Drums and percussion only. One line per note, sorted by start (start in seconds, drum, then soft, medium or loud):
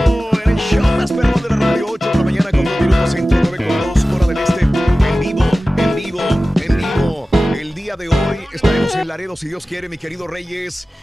0.06 kick loud
0.06 closed hi-hat loud
0.20 closed hi-hat soft
0.33 snare loud
0.46 kick loud
0.46 snare soft
0.46 closed hi-hat soft
0.58 open hi-hat medium
0.72 kick medium
0.72 closed hi-hat soft
0.84 kick loud
0.84 closed hi-hat medium
0.98 snare soft
1.10 closed hi-hat medium
1.23 kick medium
1.23 closed hi-hat soft
1.36 snare medium
1.49 closed hi-hat soft
1.61 snare soft
1.61 closed hi-hat medium
1.76 closed hi-hat medium
1.87 closed hi-hat medium
2.02 snare soft
2.13 closed hi-hat loud
2.27 closed hi-hat medium
2.39 snare loud
2.53 kick medium
2.53 closed hi-hat soft
2.65 snare soft
2.65 closed hi-hat medium
2.79 snare soft
2.79 closed hi-hat soft
2.91 kick loud
2.91 closed hi-hat medium
3.05 snare soft
3.17 closed hi-hat medium
3.31 kick medium
3.31 closed hi-hat soft
3.43 snare loud
3.57 closed hi-hat soft
3.69 closed hi-hat medium
3.84 closed hi-hat medium
3.95 kick loud
3.95 closed hi-hat loud
4.10 snare soft
4.10 closed hi-hat soft
4.22 kick loud
4.22 closed hi-hat loud
4.36 closed hi-hat medium
4.49 snare loud
4.62 kick medium
4.62 snare soft
4.74 closed hi-hat medium
4.88 kick medium
4.88 closed hi-hat soft
5.00 kick loud
5.00 closed hi-hat medium
5.14 snare soft
5.14 closed hi-hat soft
5.26 closed hi-hat medium
5.40 kick medium
5.40 closed hi-hat soft
5.53 snare loud
5.78 snare soft
5.78 closed hi-hat medium
5.92 closed hi-hat medium
6.04 closed hi-hat medium
6.18 snare soft
6.18 closed hi-hat soft
6.30 closed hi-hat loud
6.44 closed hi-hat medium
6.56 snare loud
6.69 kick medium
6.69 closed hi-hat soft
6.81 snare soft
6.81 closed hi-hat medium
6.95 snare soft
6.95 closed hi-hat soft
7.34 kick loud
7.34 snare loud
7.34 crash medium
8.12 kick loud
8.12 snare loud
8.64 kick loud
8.64 snare loud
8.64 crash medium